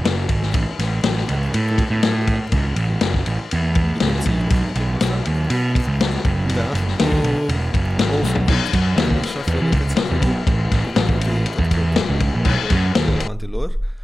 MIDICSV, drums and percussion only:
0, 0, Header, 1, 2, 480
1, 0, Start_track
1, 0, Tempo, 496689
1, 521, Time_signature, 4, 2, 24, 8
1, 12832, End_track
2, 0, Start_track
2, 0, Title_t, "Drums"
2, 50, Note_on_c, 9, 51, 89
2, 53, Note_on_c, 9, 38, 120
2, 146, Note_off_c, 9, 51, 0
2, 149, Note_off_c, 9, 38, 0
2, 278, Note_on_c, 9, 51, 79
2, 282, Note_on_c, 9, 36, 78
2, 375, Note_off_c, 9, 51, 0
2, 379, Note_off_c, 9, 36, 0
2, 410, Note_on_c, 9, 38, 38
2, 507, Note_off_c, 9, 38, 0
2, 520, Note_on_c, 9, 51, 91
2, 523, Note_on_c, 9, 36, 101
2, 617, Note_off_c, 9, 51, 0
2, 620, Note_off_c, 9, 36, 0
2, 766, Note_on_c, 9, 51, 79
2, 769, Note_on_c, 9, 38, 36
2, 863, Note_off_c, 9, 51, 0
2, 866, Note_off_c, 9, 38, 0
2, 1000, Note_on_c, 9, 51, 99
2, 1003, Note_on_c, 9, 38, 111
2, 1097, Note_off_c, 9, 51, 0
2, 1100, Note_off_c, 9, 38, 0
2, 1133, Note_on_c, 9, 38, 35
2, 1230, Note_off_c, 9, 38, 0
2, 1243, Note_on_c, 9, 51, 67
2, 1340, Note_off_c, 9, 51, 0
2, 1487, Note_on_c, 9, 51, 89
2, 1584, Note_off_c, 9, 51, 0
2, 1721, Note_on_c, 9, 36, 91
2, 1724, Note_on_c, 9, 51, 73
2, 1818, Note_off_c, 9, 36, 0
2, 1820, Note_off_c, 9, 51, 0
2, 1959, Note_on_c, 9, 51, 91
2, 1961, Note_on_c, 9, 38, 107
2, 2055, Note_off_c, 9, 51, 0
2, 2058, Note_off_c, 9, 38, 0
2, 2196, Note_on_c, 9, 51, 70
2, 2199, Note_on_c, 9, 36, 81
2, 2293, Note_off_c, 9, 51, 0
2, 2296, Note_off_c, 9, 36, 0
2, 2433, Note_on_c, 9, 51, 85
2, 2437, Note_on_c, 9, 36, 108
2, 2529, Note_off_c, 9, 51, 0
2, 2534, Note_off_c, 9, 36, 0
2, 2669, Note_on_c, 9, 51, 69
2, 2766, Note_off_c, 9, 51, 0
2, 2907, Note_on_c, 9, 51, 90
2, 2910, Note_on_c, 9, 38, 111
2, 3004, Note_off_c, 9, 51, 0
2, 3006, Note_off_c, 9, 38, 0
2, 3034, Note_on_c, 9, 38, 34
2, 3036, Note_on_c, 9, 36, 72
2, 3131, Note_off_c, 9, 38, 0
2, 3133, Note_off_c, 9, 36, 0
2, 3149, Note_on_c, 9, 51, 68
2, 3246, Note_off_c, 9, 51, 0
2, 3393, Note_on_c, 9, 51, 80
2, 3490, Note_off_c, 9, 51, 0
2, 3624, Note_on_c, 9, 51, 68
2, 3632, Note_on_c, 9, 36, 92
2, 3721, Note_off_c, 9, 51, 0
2, 3729, Note_off_c, 9, 36, 0
2, 3866, Note_on_c, 9, 51, 90
2, 3869, Note_on_c, 9, 38, 103
2, 3963, Note_off_c, 9, 51, 0
2, 3966, Note_off_c, 9, 38, 0
2, 3995, Note_on_c, 9, 38, 39
2, 4091, Note_off_c, 9, 38, 0
2, 4113, Note_on_c, 9, 51, 73
2, 4115, Note_on_c, 9, 36, 78
2, 4209, Note_off_c, 9, 51, 0
2, 4212, Note_off_c, 9, 36, 0
2, 4351, Note_on_c, 9, 51, 91
2, 4355, Note_on_c, 9, 36, 102
2, 4448, Note_off_c, 9, 51, 0
2, 4452, Note_off_c, 9, 36, 0
2, 4594, Note_on_c, 9, 51, 67
2, 4691, Note_off_c, 9, 51, 0
2, 4838, Note_on_c, 9, 51, 101
2, 4841, Note_on_c, 9, 38, 103
2, 4935, Note_off_c, 9, 51, 0
2, 4938, Note_off_c, 9, 38, 0
2, 5077, Note_on_c, 9, 51, 72
2, 5174, Note_off_c, 9, 51, 0
2, 5314, Note_on_c, 9, 51, 91
2, 5411, Note_off_c, 9, 51, 0
2, 5560, Note_on_c, 9, 36, 88
2, 5566, Note_on_c, 9, 51, 70
2, 5656, Note_off_c, 9, 36, 0
2, 5662, Note_off_c, 9, 51, 0
2, 5803, Note_on_c, 9, 51, 93
2, 5806, Note_on_c, 9, 38, 105
2, 5900, Note_off_c, 9, 51, 0
2, 5903, Note_off_c, 9, 38, 0
2, 5933, Note_on_c, 9, 38, 39
2, 6030, Note_off_c, 9, 38, 0
2, 6036, Note_on_c, 9, 51, 71
2, 6038, Note_on_c, 9, 36, 105
2, 6133, Note_off_c, 9, 51, 0
2, 6135, Note_off_c, 9, 36, 0
2, 6275, Note_on_c, 9, 51, 88
2, 6372, Note_off_c, 9, 51, 0
2, 6524, Note_on_c, 9, 51, 65
2, 6620, Note_off_c, 9, 51, 0
2, 6647, Note_on_c, 9, 38, 35
2, 6744, Note_off_c, 9, 38, 0
2, 6759, Note_on_c, 9, 51, 89
2, 6762, Note_on_c, 9, 38, 125
2, 6856, Note_off_c, 9, 51, 0
2, 6859, Note_off_c, 9, 38, 0
2, 6880, Note_on_c, 9, 36, 74
2, 6888, Note_on_c, 9, 38, 35
2, 6977, Note_off_c, 9, 36, 0
2, 6984, Note_off_c, 9, 38, 0
2, 6999, Note_on_c, 9, 51, 69
2, 7095, Note_off_c, 9, 51, 0
2, 7241, Note_on_c, 9, 51, 76
2, 7337, Note_off_c, 9, 51, 0
2, 7481, Note_on_c, 9, 36, 86
2, 7484, Note_on_c, 9, 51, 69
2, 7577, Note_off_c, 9, 36, 0
2, 7581, Note_off_c, 9, 51, 0
2, 7722, Note_on_c, 9, 51, 89
2, 7725, Note_on_c, 9, 38, 103
2, 7818, Note_off_c, 9, 51, 0
2, 7821, Note_off_c, 9, 38, 0
2, 7846, Note_on_c, 9, 38, 40
2, 7943, Note_off_c, 9, 38, 0
2, 7957, Note_on_c, 9, 38, 63
2, 8054, Note_off_c, 9, 38, 0
2, 8073, Note_on_c, 9, 43, 91
2, 8169, Note_off_c, 9, 43, 0
2, 8195, Note_on_c, 9, 49, 102
2, 8198, Note_on_c, 9, 36, 109
2, 8292, Note_off_c, 9, 49, 0
2, 8295, Note_off_c, 9, 36, 0
2, 8439, Note_on_c, 9, 36, 83
2, 8439, Note_on_c, 9, 51, 86
2, 8536, Note_off_c, 9, 36, 0
2, 8536, Note_off_c, 9, 51, 0
2, 8674, Note_on_c, 9, 51, 111
2, 8677, Note_on_c, 9, 38, 114
2, 8771, Note_off_c, 9, 51, 0
2, 8774, Note_off_c, 9, 38, 0
2, 8798, Note_on_c, 9, 36, 78
2, 8895, Note_off_c, 9, 36, 0
2, 8923, Note_on_c, 9, 51, 87
2, 8926, Note_on_c, 9, 38, 35
2, 9019, Note_off_c, 9, 51, 0
2, 9022, Note_off_c, 9, 38, 0
2, 9157, Note_on_c, 9, 51, 96
2, 9253, Note_off_c, 9, 51, 0
2, 9397, Note_on_c, 9, 36, 83
2, 9399, Note_on_c, 9, 51, 77
2, 9494, Note_off_c, 9, 36, 0
2, 9495, Note_off_c, 9, 51, 0
2, 9630, Note_on_c, 9, 51, 103
2, 9633, Note_on_c, 9, 38, 119
2, 9727, Note_off_c, 9, 51, 0
2, 9730, Note_off_c, 9, 38, 0
2, 9877, Note_on_c, 9, 36, 87
2, 9880, Note_on_c, 9, 51, 78
2, 9973, Note_off_c, 9, 36, 0
2, 9977, Note_off_c, 9, 51, 0
2, 10116, Note_on_c, 9, 36, 117
2, 10118, Note_on_c, 9, 51, 92
2, 10213, Note_off_c, 9, 36, 0
2, 10215, Note_off_c, 9, 51, 0
2, 10355, Note_on_c, 9, 51, 72
2, 10356, Note_on_c, 9, 36, 83
2, 10358, Note_on_c, 9, 38, 35
2, 10452, Note_off_c, 9, 51, 0
2, 10453, Note_off_c, 9, 36, 0
2, 10455, Note_off_c, 9, 38, 0
2, 10590, Note_on_c, 9, 51, 104
2, 10593, Note_on_c, 9, 38, 120
2, 10687, Note_off_c, 9, 51, 0
2, 10690, Note_off_c, 9, 38, 0
2, 10716, Note_on_c, 9, 36, 79
2, 10812, Note_off_c, 9, 36, 0
2, 10835, Note_on_c, 9, 51, 77
2, 10932, Note_off_c, 9, 51, 0
2, 11072, Note_on_c, 9, 51, 95
2, 11168, Note_off_c, 9, 51, 0
2, 11196, Note_on_c, 9, 36, 82
2, 11293, Note_off_c, 9, 36, 0
2, 11316, Note_on_c, 9, 51, 76
2, 11317, Note_on_c, 9, 36, 75
2, 11413, Note_off_c, 9, 51, 0
2, 11414, Note_off_c, 9, 36, 0
2, 11556, Note_on_c, 9, 51, 102
2, 11559, Note_on_c, 9, 38, 120
2, 11653, Note_off_c, 9, 51, 0
2, 11655, Note_off_c, 9, 38, 0
2, 11792, Note_on_c, 9, 51, 75
2, 11796, Note_on_c, 9, 36, 88
2, 11889, Note_off_c, 9, 51, 0
2, 11893, Note_off_c, 9, 36, 0
2, 12029, Note_on_c, 9, 49, 88
2, 12037, Note_on_c, 9, 36, 104
2, 12126, Note_off_c, 9, 49, 0
2, 12134, Note_off_c, 9, 36, 0
2, 12272, Note_on_c, 9, 51, 83
2, 12275, Note_on_c, 9, 38, 37
2, 12278, Note_on_c, 9, 36, 89
2, 12368, Note_off_c, 9, 51, 0
2, 12371, Note_off_c, 9, 38, 0
2, 12375, Note_off_c, 9, 36, 0
2, 12515, Note_on_c, 9, 51, 111
2, 12518, Note_on_c, 9, 38, 122
2, 12612, Note_off_c, 9, 51, 0
2, 12615, Note_off_c, 9, 38, 0
2, 12642, Note_on_c, 9, 36, 78
2, 12643, Note_on_c, 9, 38, 36
2, 12739, Note_off_c, 9, 36, 0
2, 12739, Note_off_c, 9, 38, 0
2, 12759, Note_on_c, 9, 51, 86
2, 12832, Note_off_c, 9, 51, 0
2, 12832, End_track
0, 0, End_of_file